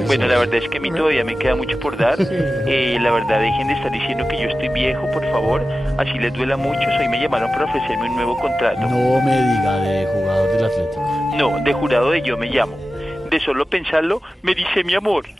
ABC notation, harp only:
X:1
M:6/8
L:1/8
Q:3/8=55
K:Ab
V:1 name="Harp"
[A,,,DEFA] D [FB] A,,, C [Gc] | D,, A, [Ac] D,, A, [AB] | D,, A, [AB] D,, C [Ac] | [K:Bb] B,,, C c d c F |
G,,, D B d B A | D,, D c d c F |]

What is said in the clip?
Bueno, la verdad es que a mí todavía me queda mucho por dar. Eh, la verdad, dejen de estar diciendo que yo estoy viejo, por favor. Así les duela mucho. Hoy me llamaron para ofrecerme un nuevo contrato. No me diga de jugador del Atlético. No, de jurado de yo me llamo. De solo pensarlo, me dice mi amor.